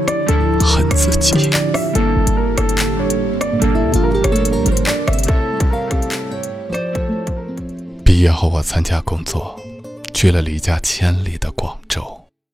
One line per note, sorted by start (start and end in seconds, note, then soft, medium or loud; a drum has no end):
0.00 5.24 D3 medium
0.00 0.26 F3 loud
0.00 1.92 F3 medium
0.00 0.29 D4 medium
0.00 0.31 E4 loud
0.00 1.91 E4 medium
0.00 1.35 G4 medium
0.08 0.25 D5 medium
0.08 cross-stick loud
0.08 closed hi-hat medium
0.26 0.59 D2 loud
0.26 0.83 F3 loud
0.26 0.84 D4 medium
0.26 0.68 A4 loud
0.26 closed hi-hat medium
0.31 0.85 E4 loud
0.60 0.83 D2 loud
0.60 closed hi-hat medium
0.70 0.88 A#4 medium
0.81 0.90 F2 loud
0.89 1.31 D2 loud
0.89 0.99 F3 medium
0.89 1.01 D4 medium
0.89 1.50 C#5 medium
0.89 cross-stick medium
0.89 closed hi-hat medium
0.94 1.02 E4 medium
1.00 1.28 F3 medium
1.00 1.29 D4 medium
1.00 closed hi-hat medium
1.05 1.30 E4 medium
1.12 closed hi-hat medium
1.31 1.73 D3 loud
1.31 1.87 F3 medium
1.31 1.88 D4 medium
1.31 closed hi-hat medium
1.35 1.89 G4 loud
1.44 closed hi-hat medium
1.53 1.71 D5 medium
1.53 clap loud
1.74 1.92 E5 medium
1.74 cross-stick medium
1.74 open hi-hat medium
1.93 2.15 G1 loud
1.93 2.50 G3 loud
1.93 5.25 A#3 medium
1.93 2.51 D4 loud
1.93 5.25 G4 medium
1.93 2.34 A4 loud
1.93 closed hi-hat medium
1.98 2.52 A#3 loud
2.16 2.27 G1 loud
2.27 2.56 G1 loud
2.27 closed hi-hat medium
2.37 2.54 A#4 medium
2.56 3.58 G1 loud
2.56 2.94 G3 medium
2.56 2.95 D4 medium
2.56 2.97 A4 loud
2.56 cross-stick loud
2.56 closed hi-hat loud
2.60 2.96 A#3 medium
2.69 closed hi-hat medium
2.79 clap loud
2.79 closed hi-hat medium
2.97 3.53 G3 medium
2.97 3.55 D4 medium
2.97 3.38 C#5 medium
3.01 3.56 A4 medium
3.10 closed hi-hat medium
3.41 3.59 D5 medium
3.41 cross-stick loud
3.41 closed hi-hat medium
3.59 3.84 G1 loud
3.59 4.16 G3 loud
3.59 4.17 D4 medium
3.59 4.01 A4 medium
3.59 closed hi-hat medium
3.64 4.18 A#3 loud
3.83 3.93 D2 loud
3.94 4.23 G1 loud
3.94 closed hi-hat medium
4.03 4.21 A#4 medium
4.22 4.58 G1 loud
4.22 4.32 G3 medium
4.22 4.34 D4 medium
4.22 4.83 C#5 medium
4.22 cross-stick loud
4.22 closed hi-hat loud
4.27 4.35 A#4 medium
4.33 4.61 G3 medium
4.33 4.63 D4 medium
4.33 closed hi-hat medium
4.38 4.64 A#4 medium
4.45 closed hi-hat medium
4.56 4.65 D2 loud
4.63 4.86 G1 loud
4.63 5.20 G3 medium
4.63 5.21 D4 medium
4.63 closed hi-hat medium
4.68 5.22 A#4 loud
4.77 closed hi-hat medium
4.87 5.04 D5 medium
4.87 clap loud
5.08 5.28 G1 loud
5.08 5.25 E5 medium
5.08 cross-stick loud
5.08 closed hi-hat medium
5.13 closed hi-hat medium
5.19 closed hi-hat medium
5.23 5.83 A3 medium
5.23 closed hi-hat medium
5.28 5.84 E4 medium
5.28 5.68 A4 loud
5.28 5.85 C#5 loud
5.28 kick loud
5.28 closed hi-hat medium
5.60 kick medium
5.60 closed hi-hat medium
5.70 5.88 A#4 medium
5.88 6.63 A3 medium
5.88 6.64 E4 medium
5.88 6.30 A4 medium
5.88 kick medium
5.88 cross-stick medium
5.88 closed hi-hat medium
5.92 6.65 G4 medium
6.02 closed hi-hat medium
6.12 clap loud
6.12 closed hi-hat medium
6.33 6.72 C#5 medium
6.43 closed hi-hat medium
6.74 6.92 D5 medium
6.74 cross-stick medium
6.74 closed hi-hat medium
6.93 7.49 A3 loud
6.93 7.51 E4 medium
6.93 7.34 A4 loud
6.93 kick loud
6.93 closed hi-hat medium
6.97 7.52 C#5 loud
7.27 kick medium
7.27 closed hi-hat medium
7.37 7.54 A#4 medium
7.56 8.31 A3 medium
7.56 8.32 E4 medium
7.56 8.16 C#5 medium
7.56 kick medium
7.56 closed hi-hat medium
7.60 8.33 C#5 medium
7.69 closed hi-hat medium
7.79 closed hi-hat medium
7.99 kick medium
7.99 closed hi-hat medium
8.10 closed hi-hat medium
8.20 8.38 D5 medium
8.20 snare medium
8.31 snare medium
8.38 8.58 A3 medium
8.38 8.59 E4 medium
8.38 8.58 E5 medium
8.38 snare medium
8.38 closed hi-hat medium
8.43 8.60 C#5 medium
8.52 snare medium